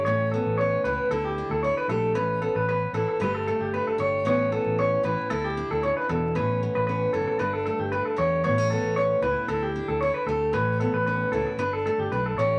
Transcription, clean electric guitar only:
\new Staff \with { instrumentName = "Clean electric guitar" } { \time 4/4 \key a \mixolydian \tempo 4 = 114 cis''8 a'8 cis''8 b'8 a'16 g'8 a'16 cis''16 b'16 a'8 | b'8 a'16 b'16 b'8 a'16 a'16 b'16 a'16 a'16 g'16 b'16 a'16 cis''8 | cis''8 a'8 cis''8 b'8 a'16 g'8 a'16 cis''16 b'16 a'8 | b'8 r16 b'16 b'8 a'16 a'16 b'16 a'16 a'16 g'16 b'16 a'16 cis''8 |
cis''8 a'8 cis''8 b'8 a'16 g'8 a'16 cis''16 b'16 a'8 | b'8 a'16 b'16 b'8 a'16 r16 b'16 a'16 a'16 g'16 b'16 a'16 cis''8 | }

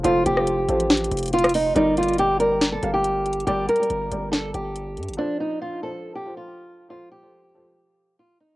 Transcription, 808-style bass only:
\new Staff \with { instrumentName = "808-style bass" } { \clef bass \time 4/4 \key g \minor \tempo 4 = 140 f,,8 f,,4 a,,4 f,,4. | g,,2~ g,,8 g,,4. | g,,8 r8 g,,8 g,,4 g,,4 g,16 g,,16 | r1 |
r1 | }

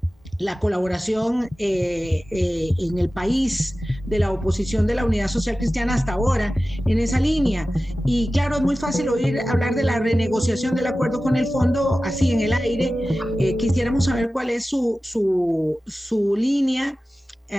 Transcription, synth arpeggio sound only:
\new Staff \with { instrumentName = "Synth arpeggio sound" } { \clef bass \time 4/4 \key fis \minor \tempo 4 = 101 fis,8 fis,8 fis,8 fis,8 fis8 e8 cis8 fis,8 | fis,8 fis,8 fis,8 fis8 e8 cis8 fis,8 fis,8 | fis,8 fis,8 fis8 e8 cis8 fis,8 fis,8 fis,8 | fis,8 fis8 e8 cis8 fis,8 fis8 fis8 cis8 |
fis,8 fis,8 fis,8 fis,8 fis8 e8 cis8 fis,8 | fis,8 fis,8 fis,8 fis8 e8 cis8 fis,8 fis,8 | }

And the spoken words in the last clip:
la colaboración eh, eh, en el país de la oposición de la Unidad Social Cristiana hasta ahora en esa línea. Y claro, es muy fácil oír hablar de la renegociación del acuerdo con el fondo así en el aire. Eh, quisiéramos saber cuál es su, su, línea.